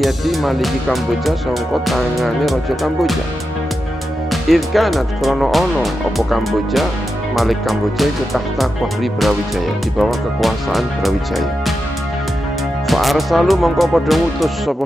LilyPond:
<<
  \new Staff \with { instrumentName = "Analog synth pad" } { \time 4/4 \key ees \minor \tempo 4 = 98 <ees' bes' des'' ges''>1~ | <ees' bes' des'' ges''>1 | <aes ges' ces''>1~ | <aes ges' ces''>1 |
<des' aes' ees'' f''>1~ | <des' aes' ees'' f''>1 | }
  \new Staff \with { instrumentName = "Clean electric guitar" } { \clef bass \time 4/4 \key ees \minor r16 ees16 ees16 r16 bes16 ees16 r16 bes16 r16 ees16 ees16 r16 bes16 ees16 r16 bes16 | r16 ees16 ees16 r16 bes16 ees16 r16 bes16 r16 ees16 ees16 r16 bes16 ees16 r16 bes16 | r16 aes16 aes16 r16 ees'16 aes16 r16 ees'16 r16 aes16 aes16 r16 ees'16 aes16 r16 ees'16 | r16 aes16 aes16 r16 ees'16 aes16 r16 ees'16 r16 aes16 aes16 r16 ees'16 aes16 r16 ees'16 |
r16 des16 des16 r16 aes16 des16 r16 aes16 r16 des16 des16 r16 aes16 des16 r16 aes16 | r16 des16 des16 r16 aes16 des16 r16 aes16 r16 des16 des16 r16 aes16 des16 r16 aes16 | }
  \new Staff \with { instrumentName = "Analog synth bass" } { \clef bass \time 4/4 \key ees \minor ees,16 ees,16 ees,16 ees,16 ees,16 ees,16 ees,16 ees,16 ees,16 ees,16 ees,16 ees,16 ees,16 ees,16 ees,16 ees,16 | ees,16 ees,16 ees,16 ees,16 ees,16 ees,16 ees,16 ees,16 ees,16 ees,16 ees,16 ees,16 ees,16 ees,16 ees,16 ees,16 | aes,,16 aes,,16 aes,,16 aes,,16 aes,,16 aes,,16 aes,,16 aes,,16 aes,,16 aes,,16 aes,,16 aes,,16 aes,,16 aes,,16 aes,,16 aes,,16 | aes,,16 aes,,16 aes,,16 aes,,16 aes,,16 aes,,16 aes,,16 aes,,16 aes,16 aes,,16 aes,16 aes,16 aes,,16 aes,,16 aes,,16 aes,16 |
des,16 des,16 des,16 des,16 des,16 des,16 des,16 des,16 des,16 des,16 des,16 des,16 des,16 des,16 des,16 des,16 | des,16 des,16 des,16 des,16 des,16 des,16 des,16 des,16 des,16 des,16 des,16 des,16 des,16 des,16 des,16 des,16 | }
  \new DrumStaff \with { instrumentName = "Drums" } \drummode { \time 4/4 <cymc hh bd>8 hh8 <hh bd sn>8 <hh sn>8 <hh bd>8 hh8 <hh bd sn>8 hh8 | <hh bd>8 hh8 <hh bd sn>8 hh8 <hh bd>8 hh8 <hh bd sn>8 hh8 | <hh bd>8 hh8 <hh bd sn>8 <hh sn>8 <hh bd>8 hh8 <hh bd sn>8 hh8 | <hh bd>8 hh8 <hh bd sn>16 sn16 hh8 <hh bd>8 hh8 <hh bd sn>8 hh8 |
<hh bd>8 hh8 <hh bd sn>8 <hh sn>8 <hh bd>8 hh8 <hh bd sn>8 hh8 | <hh bd>8 hh8 <hh bd sn>8 hh8 <hh bd>8 hh8 <hh bd sn>8 hh8 | }
>>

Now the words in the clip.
yati maliki Kamboja sangka tangane Raja Kamboja. Idh krono ono apa Kamboja Malik Kamboja itu tahta Kohri Brawijaya, di bawah kekuasaan Brawijaya. Fa'arsalu mongko padha ngutus sapa